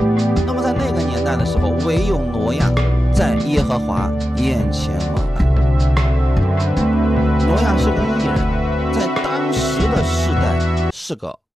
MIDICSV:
0, 0, Header, 1, 4, 480
1, 0, Start_track
1, 0, Tempo, 800000
1, 220, Time_signature, 4, 2, 24, 8
1, 6545, End_track
2, 0, Start_track
2, 0, Title_t, "Analog synth pad"
2, 0, Program_c, 0, 89
2, 0, Note_on_c, 0, 52, 77
2, 0, Note_on_c, 0, 59, 93
2, 0, Note_on_c, 0, 67, 73
2, 0, Note_on_c, 0, 74, 77
2, 0, Note_on_c, 0, 78, 73
2, 2136, Note_off_c, 0, 59, 0
2, 2137, Note_off_c, 0, 67, 0
2, 2140, Note_off_c, 0, 52, 0
2, 2142, Note_on_c, 0, 50, 93
2, 2455, Note_on_c, 0, 60, 70
2, 2869, Note_on_c, 0, 66, 73
2, 3058, Note_off_c, 0, 78, 0
2, 3062, Note_off_c, 0, 74, 0
2, 3062, Note_on_c, 0, 76, 71
2, 3808, Note_on_c, 0, 71, 88
2, 5976, Note_on_c, 0, 52, 87
2, 5981, Note_off_c, 0, 50, 0
2, 5982, Note_off_c, 0, 60, 0
2, 6137, Note_on_c, 0, 62, 83
2, 6452, Note_on_c, 0, 67, 80
2, 6545, Note_off_c, 0, 52, 0
2, 6545, Note_off_c, 0, 62, 0
2, 6545, Note_off_c, 0, 66, 0
2, 6545, Note_off_c, 0, 67, 0
2, 6545, Note_off_c, 0, 71, 0
2, 6545, Note_off_c, 0, 76, 0
2, 6545, End_track
3, 0, Start_track
3, 0, Title_t, "Upright bass"
3, 0, Program_c, 1, 32
3, 0, Note_on_c, 1, 45, 98
3, 194, Note_off_c, 1, 45, 0
3, 217, Note_on_c, 1, 40, 97
3, 919, Note_off_c, 1, 40, 0
3, 939, Note_on_c, 1, 40, 76
3, 1531, Note_off_c, 1, 40, 0
3, 1559, Note_on_c, 1, 35, 89
3, 1881, Note_off_c, 1, 35, 0
3, 1900, Note_on_c, 1, 38, 89
3, 2022, Note_off_c, 1, 38, 0
3, 2142, Note_on_c, 1, 38, 100
3, 3082, Note_off_c, 1, 38, 0
3, 3239, Note_on_c, 1, 36, 95
3, 3800, Note_off_c, 1, 36, 0
3, 3819, Note_on_c, 1, 42, 100
3, 4035, Note_off_c, 1, 42, 0
3, 4060, Note_on_c, 1, 38, 100
3, 4760, Note_off_c, 1, 38, 0
3, 4779, Note_on_c, 1, 38, 79
3, 5371, Note_off_c, 1, 38, 0
3, 5877, Note_on_c, 1, 38, 73
3, 5967, Note_off_c, 1, 38, 0
3, 5977, Note_on_c, 1, 40, 96
3, 6545, Note_off_c, 1, 40, 0
3, 6545, End_track
4, 0, Start_track
4, 0, Title_t, "Drums"
4, 113, Note_on_c, 9, 82, 54
4, 173, Note_off_c, 9, 82, 0
4, 217, Note_on_c, 9, 82, 40
4, 277, Note_off_c, 9, 82, 0
4, 458, Note_on_c, 9, 64, 74
4, 518, Note_off_c, 9, 64, 0
4, 597, Note_on_c, 9, 82, 57
4, 657, Note_off_c, 9, 82, 0
4, 699, Note_on_c, 9, 82, 40
4, 759, Note_off_c, 9, 82, 0
4, 837, Note_on_c, 9, 64, 76
4, 897, Note_off_c, 9, 64, 0
4, 1079, Note_on_c, 9, 82, 51
4, 1139, Note_off_c, 9, 82, 0
4, 1179, Note_on_c, 9, 36, 107
4, 1182, Note_on_c, 9, 82, 43
4, 1239, Note_off_c, 9, 36, 0
4, 1242, Note_off_c, 9, 82, 0
4, 1561, Note_on_c, 9, 82, 56
4, 1621, Note_off_c, 9, 82, 0
4, 1661, Note_on_c, 9, 37, 92
4, 1661, Note_on_c, 9, 82, 43
4, 1721, Note_off_c, 9, 37, 0
4, 1721, Note_off_c, 9, 82, 0
4, 1901, Note_on_c, 9, 64, 75
4, 1961, Note_off_c, 9, 64, 0
4, 2040, Note_on_c, 9, 82, 57
4, 2100, Note_off_c, 9, 82, 0
4, 2142, Note_on_c, 9, 82, 40
4, 2202, Note_off_c, 9, 82, 0
4, 2383, Note_on_c, 9, 64, 76
4, 2443, Note_off_c, 9, 64, 0
4, 2523, Note_on_c, 9, 82, 52
4, 2583, Note_off_c, 9, 82, 0
4, 2622, Note_on_c, 9, 82, 40
4, 2682, Note_off_c, 9, 82, 0
4, 2760, Note_on_c, 9, 64, 73
4, 2820, Note_off_c, 9, 64, 0
4, 3000, Note_on_c, 9, 82, 51
4, 3060, Note_off_c, 9, 82, 0
4, 3100, Note_on_c, 9, 36, 117
4, 3101, Note_on_c, 9, 82, 43
4, 3160, Note_off_c, 9, 36, 0
4, 3161, Note_off_c, 9, 82, 0
4, 3339, Note_on_c, 9, 64, 79
4, 3399, Note_off_c, 9, 64, 0
4, 3479, Note_on_c, 9, 82, 55
4, 3539, Note_off_c, 9, 82, 0
4, 3581, Note_on_c, 9, 37, 100
4, 3581, Note_on_c, 9, 82, 42
4, 3641, Note_off_c, 9, 37, 0
4, 3641, Note_off_c, 9, 82, 0
4, 3959, Note_on_c, 9, 82, 53
4, 4019, Note_off_c, 9, 82, 0
4, 4060, Note_on_c, 9, 82, 39
4, 4120, Note_off_c, 9, 82, 0
4, 4299, Note_on_c, 9, 64, 76
4, 4359, Note_off_c, 9, 64, 0
4, 4439, Note_on_c, 9, 82, 52
4, 4499, Note_off_c, 9, 82, 0
4, 4541, Note_on_c, 9, 82, 39
4, 4601, Note_off_c, 9, 82, 0
4, 4677, Note_on_c, 9, 64, 72
4, 4737, Note_off_c, 9, 64, 0
4, 4917, Note_on_c, 9, 82, 51
4, 4977, Note_off_c, 9, 82, 0
4, 5018, Note_on_c, 9, 36, 107
4, 5019, Note_on_c, 9, 82, 42
4, 5078, Note_off_c, 9, 36, 0
4, 5079, Note_off_c, 9, 82, 0
4, 5398, Note_on_c, 9, 82, 53
4, 5458, Note_off_c, 9, 82, 0
4, 5498, Note_on_c, 9, 37, 89
4, 5498, Note_on_c, 9, 82, 40
4, 5558, Note_off_c, 9, 37, 0
4, 5558, Note_off_c, 9, 82, 0
4, 5739, Note_on_c, 9, 64, 74
4, 5799, Note_off_c, 9, 64, 0
4, 5878, Note_on_c, 9, 82, 52
4, 5938, Note_off_c, 9, 82, 0
4, 5980, Note_on_c, 9, 82, 38
4, 6040, Note_off_c, 9, 82, 0
4, 6220, Note_on_c, 9, 64, 71
4, 6280, Note_off_c, 9, 64, 0
4, 6359, Note_on_c, 9, 82, 48
4, 6419, Note_off_c, 9, 82, 0
4, 6460, Note_on_c, 9, 82, 39
4, 6520, Note_off_c, 9, 82, 0
4, 6545, End_track
0, 0, End_of_file